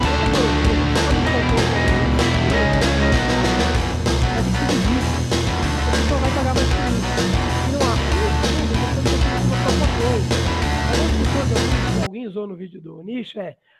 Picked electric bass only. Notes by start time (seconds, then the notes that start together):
0.03 D2
0.19 D2
0.35 D2
0.50 D2
0.65 D2
0.81 D2
0.97 D2
1.11 E1
1.27 E1
1.42 E1
1.57 E1
1.73 E1
1.88 E1
2.05 C#2
2.20 E1
2.50 C#2
2.66 C#2
2.81 C#2
2.97 C#2
3.12 B1
3.28 B1
3.44 B1
3.60 D#2
3.75 E1
3.92 E1
4.08 C#2
4.22 B1
4.37 B1
4.53 B1
4.69 F#1
4.85 E1
5.00 E1
5.32 E1
5.47 E2
5.63 D2
5.79 D2
5.94 D2
6.09 D2
6.25 E1
6.40 E1
6.56 C#2
6.71 B1
6.87 B1
7.03 B1
7.19 F#1
7.34 E1
7.50 E1
7.81 E1
7.96 C#2
8.12 D2
8.27 D2
8.43 D2
8.59 D#2
8.75 E1
8.90 E1
9.06 C#2
9.21 B1
9.37 B1
9.53 B1
9.68 D#2
9.84 E1
10.00 E1
10.31 E1
10.46 E2
10.62 D2
10.78 D2
10.93 D2
11.10 D2
11.25 E1
11.41 E1
11.57 E1
11.71 B1
11.88 B1
12.03 B1